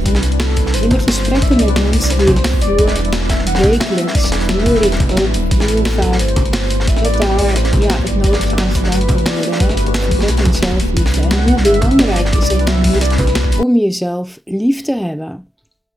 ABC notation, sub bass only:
X:1
M:4/4
L:1/16
Q:"Swing 16ths" 1/4=176
K:Clyd
V:1 name="Sub bass" clef=bass
C,,8 G,,,8- | G,,, C,,8- C,, C,,4 E,,,2- | E,,, E,,,8- E,,, z6 | z E,,,8- E,,,3 A,,,2 D,,,2 |
A,,,8 G,,,8- | G,,, A,,,8- A,,, A,,,4 G,,,2- | G,,, G,,,8- G,,, z6 | z G,,,6- G,,, B,,,3 D,,,3 D,,,2 |
C,,8 G,,,8- | G,,, C,,8- C,, C,,4 E,,,2 |]